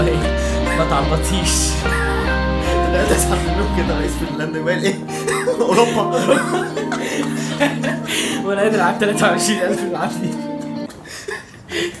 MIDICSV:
0, 0, Header, 1, 7, 480
1, 0, Start_track
1, 0, Tempo, 810811
1, 611, Time_signature, 4, 2, 24, 8
1, 6433, End_track
2, 0, Start_track
2, 0, Title_t, "Five-string banjo"
2, 0, Program_c, 0, 105
2, 608, Note_on_c, 0, 74, 66
2, 1576, Note_on_c, 0, 72, 61
2, 1634, Note_off_c, 0, 74, 0
2, 2057, Note_on_c, 0, 77, 63
2, 2598, Note_off_c, 0, 72, 0
2, 2750, Note_off_c, 0, 77, 0
2, 6433, End_track
3, 0, Start_track
3, 0, Title_t, "Electric slide guitar"
3, 0, Program_c, 1, 29
3, 0, Note_on_c, 1, 81, 107
3, 146, Note_on_c, 1, 74, 78
3, 158, Note_off_c, 1, 81, 0
3, 385, Note_off_c, 1, 74, 0
3, 392, Note_on_c, 1, 72, 80
3, 838, Note_off_c, 1, 72, 0
3, 1099, Note_on_c, 1, 70, 105
3, 1342, Note_off_c, 1, 70, 0
3, 1346, Note_on_c, 1, 72, 98
3, 2275, Note_off_c, 1, 72, 0
3, 6433, End_track
4, 0, Start_track
4, 0, Title_t, "Clean electric guitar"
4, 0, Program_c, 2, 27
4, 0, Note_on_c, 2, 65, 88
4, 131, Note_on_c, 2, 63, 87
4, 132, Note_off_c, 2, 65, 0
4, 368, Note_off_c, 2, 63, 0
4, 370, Note_on_c, 2, 62, 82
4, 609, Note_off_c, 2, 62, 0
4, 611, Note_on_c, 2, 63, 96
4, 1089, Note_on_c, 2, 67, 76
4, 1091, Note_off_c, 2, 63, 0
4, 1326, Note_on_c, 2, 63, 78
4, 1330, Note_off_c, 2, 67, 0
4, 1567, Note_on_c, 2, 65, 80
4, 1568, Note_off_c, 2, 63, 0
4, 2049, Note_off_c, 2, 65, 0
4, 2049, Note_on_c, 2, 63, 83
4, 2283, Note_off_c, 2, 63, 0
4, 2285, Note_on_c, 2, 62, 73
4, 2523, Note_off_c, 2, 62, 0
4, 2525, Note_on_c, 2, 63, 66
4, 3008, Note_off_c, 2, 63, 0
4, 3009, Note_on_c, 2, 67, 68
4, 3248, Note_on_c, 2, 63, 67
4, 3250, Note_off_c, 2, 67, 0
4, 3482, Note_on_c, 2, 65, 62
4, 3489, Note_off_c, 2, 63, 0
4, 3965, Note_on_c, 2, 63, 64
4, 3967, Note_off_c, 2, 65, 0
4, 4205, Note_off_c, 2, 63, 0
4, 4207, Note_on_c, 2, 62, 64
4, 4446, Note_off_c, 2, 62, 0
4, 4448, Note_on_c, 2, 63, 73
4, 4925, Note_on_c, 2, 67, 65
4, 4929, Note_off_c, 2, 63, 0
4, 5167, Note_on_c, 2, 63, 64
4, 5168, Note_off_c, 2, 67, 0
4, 5409, Note_off_c, 2, 63, 0
4, 5411, Note_on_c, 2, 65, 73
4, 5889, Note_on_c, 2, 63, 72
4, 5891, Note_off_c, 2, 65, 0
4, 6128, Note_off_c, 2, 63, 0
4, 6131, Note_on_c, 2, 62, 63
4, 6363, Note_off_c, 2, 62, 0
4, 6370, Note_on_c, 2, 62, 73
4, 6433, Note_off_c, 2, 62, 0
4, 6433, End_track
5, 0, Start_track
5, 0, Title_t, "Overdriven electric guitar"
5, 0, Program_c, 3, 29
5, 0, Note_on_c, 3, 58, 42
5, 0, Note_on_c, 3, 65, 45
5, 0, Note_on_c, 3, 67, 50
5, 0, Note_on_c, 3, 74, 54
5, 124, Note_on_c, 3, 48, 85
5, 126, Note_off_c, 3, 58, 0
5, 126, Note_off_c, 3, 74, 0
5, 129, Note_off_c, 3, 65, 0
5, 129, Note_on_c, 3, 53, 82
5, 131, Note_off_c, 3, 67, 0
5, 133, Note_on_c, 3, 58, 85
5, 136, Note_on_c, 3, 65, 91
5, 140, Note_on_c, 3, 67, 86
5, 141, Note_on_c, 3, 74, 97
5, 355, Note_off_c, 3, 74, 0
5, 362, Note_on_c, 3, 74, 56
5, 367, Note_off_c, 3, 48, 0
5, 367, Note_off_c, 3, 67, 0
5, 370, Note_off_c, 3, 53, 0
5, 372, Note_off_c, 3, 58, 0
5, 373, Note_off_c, 3, 65, 0
5, 374, Note_on_c, 3, 67, 49
5, 381, Note_on_c, 3, 65, 48
5, 389, Note_on_c, 3, 58, 43
5, 602, Note_on_c, 3, 48, 84
5, 607, Note_off_c, 3, 74, 0
5, 611, Note_off_c, 3, 58, 0
5, 612, Note_off_c, 3, 67, 0
5, 612, Note_on_c, 3, 55, 86
5, 613, Note_on_c, 3, 60, 80
5, 616, Note_off_c, 3, 65, 0
5, 618, Note_on_c, 3, 63, 76
5, 623, Note_on_c, 3, 67, 84
5, 838, Note_off_c, 3, 67, 0
5, 845, Note_on_c, 3, 67, 56
5, 847, Note_off_c, 3, 48, 0
5, 851, Note_off_c, 3, 55, 0
5, 851, Note_off_c, 3, 63, 0
5, 852, Note_off_c, 3, 60, 0
5, 858, Note_on_c, 3, 63, 51
5, 867, Note_on_c, 3, 60, 49
5, 1088, Note_off_c, 3, 67, 0
5, 1089, Note_on_c, 3, 48, 72
5, 1091, Note_off_c, 3, 60, 0
5, 1094, Note_off_c, 3, 63, 0
5, 1094, Note_on_c, 3, 55, 88
5, 1098, Note_on_c, 3, 60, 88
5, 1105, Note_on_c, 3, 63, 90
5, 1107, Note_on_c, 3, 67, 86
5, 1322, Note_off_c, 3, 67, 0
5, 1330, Note_off_c, 3, 48, 0
5, 1330, Note_on_c, 3, 67, 60
5, 1333, Note_off_c, 3, 55, 0
5, 1334, Note_off_c, 3, 60, 0
5, 1335, Note_off_c, 3, 63, 0
5, 1342, Note_on_c, 3, 63, 48
5, 1352, Note_on_c, 3, 60, 42
5, 1566, Note_on_c, 3, 55, 66
5, 1568, Note_off_c, 3, 60, 0
5, 1570, Note_off_c, 3, 67, 0
5, 1575, Note_on_c, 3, 60, 74
5, 1576, Note_off_c, 3, 63, 0
5, 1584, Note_on_c, 3, 63, 72
5, 1591, Note_on_c, 3, 67, 71
5, 1798, Note_off_c, 3, 67, 0
5, 1805, Note_on_c, 3, 67, 56
5, 1808, Note_off_c, 3, 55, 0
5, 1811, Note_off_c, 3, 63, 0
5, 1813, Note_off_c, 3, 60, 0
5, 1818, Note_on_c, 3, 63, 50
5, 1830, Note_on_c, 3, 60, 44
5, 2048, Note_off_c, 3, 67, 0
5, 2049, Note_on_c, 3, 48, 85
5, 2051, Note_off_c, 3, 60, 0
5, 2054, Note_on_c, 3, 55, 93
5, 2055, Note_off_c, 3, 63, 0
5, 2058, Note_on_c, 3, 60, 96
5, 2062, Note_on_c, 3, 63, 98
5, 2065, Note_on_c, 3, 67, 100
5, 2279, Note_off_c, 3, 67, 0
5, 2286, Note_on_c, 3, 67, 55
5, 2290, Note_off_c, 3, 48, 0
5, 2292, Note_off_c, 3, 55, 0
5, 2293, Note_off_c, 3, 63, 0
5, 2294, Note_off_c, 3, 60, 0
5, 2300, Note_on_c, 3, 63, 54
5, 2308, Note_on_c, 3, 60, 46
5, 2528, Note_off_c, 3, 67, 0
5, 2535, Note_off_c, 3, 63, 0
5, 2540, Note_off_c, 3, 60, 0
5, 6433, End_track
6, 0, Start_track
6, 0, Title_t, "String machine"
6, 0, Program_c, 4, 50
6, 0, Note_on_c, 4, 53, 80
6, 0, Note_on_c, 4, 58, 69
6, 0, Note_on_c, 4, 67, 88
6, 586, Note_off_c, 4, 53, 0
6, 589, Note_off_c, 4, 58, 0
6, 612, Note_on_c, 4, 51, 74
6, 615, Note_on_c, 4, 60, 64
6, 616, Note_on_c, 4, 55, 71
6, 2506, Note_off_c, 4, 67, 0
6, 2512, Note_off_c, 4, 51, 0
6, 2514, Note_off_c, 4, 55, 0
6, 2514, Note_off_c, 4, 60, 0
6, 2537, Note_on_c, 4, 58, 57
6, 2540, Note_on_c, 4, 67, 71
6, 2541, Note_on_c, 4, 51, 72
6, 2541, Note_on_c, 4, 60, 61
6, 4436, Note_off_c, 4, 67, 0
6, 4459, Note_on_c, 4, 69, 79
6, 6352, Note_off_c, 4, 51, 0
6, 6352, Note_off_c, 4, 60, 0
6, 6356, Note_off_c, 4, 69, 0
6, 6371, Note_on_c, 4, 67, 78
6, 6373, Note_on_c, 4, 74, 60
6, 6375, Note_on_c, 4, 53, 68
6, 6433, Note_off_c, 4, 53, 0
6, 6433, Note_off_c, 4, 58, 0
6, 6433, Note_off_c, 4, 67, 0
6, 6433, Note_off_c, 4, 74, 0
6, 6433, End_track
7, 0, Start_track
7, 0, Title_t, "Analog synth bass"
7, 0, Program_c, 5, 38
7, 0, Note_on_c, 5, 36, 101
7, 100, Note_off_c, 5, 36, 0
7, 126, Note_on_c, 5, 36, 113
7, 368, Note_on_c, 5, 34, 87
7, 377, Note_off_c, 5, 36, 0
7, 581, Note_off_c, 5, 34, 0
7, 604, Note_on_c, 5, 36, 103
7, 818, Note_off_c, 5, 36, 0
7, 849, Note_on_c, 5, 36, 96
7, 1061, Note_off_c, 5, 36, 0
7, 1087, Note_on_c, 5, 36, 91
7, 1300, Note_off_c, 5, 36, 0
7, 1326, Note_on_c, 5, 36, 98
7, 1540, Note_off_c, 5, 36, 0
7, 1571, Note_on_c, 5, 36, 108
7, 1782, Note_off_c, 5, 36, 0
7, 1811, Note_on_c, 5, 36, 94
7, 2022, Note_off_c, 5, 36, 0
7, 2050, Note_on_c, 5, 36, 100
7, 2262, Note_off_c, 5, 36, 0
7, 2289, Note_on_c, 5, 34, 86
7, 2501, Note_off_c, 5, 34, 0
7, 6433, End_track
0, 0, End_of_file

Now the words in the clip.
إيه ما تعبطيش. تخيل تصحى من النوم كده رئيس فنلندا يبقى إيه؟ أوروبا. وأنا قادر على 23000 اللي عندي